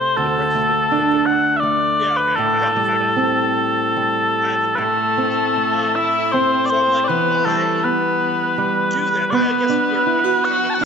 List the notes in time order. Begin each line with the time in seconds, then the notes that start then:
Already playing: C3 A3 C4 C5
0.17 D2 A4
0.55 A3
0.91 D4
1.26 F#5
1.57 D5 E5
1.63 A3
2.17 B4
2.35 A2 A4
2.76 G3
3.16 C4
3.97 G3
4.75 A2 A3 A4 B4
5.17 C4
5.57 A3
5.95 E4 E5
6.32 C4 C5
6.66 D5
6.70 C4 C5
7.04 B4 D5
7.09 E3 B3
7.45 G3 A3 A4
7.83 B3 B4
8.58 G3
9.30 B3 D5
9.35 B4
9.69 D4
10.06 E4
10.24 F#4
10.43 F#4 F#5
10.70 A5
10.74 F#4 F#5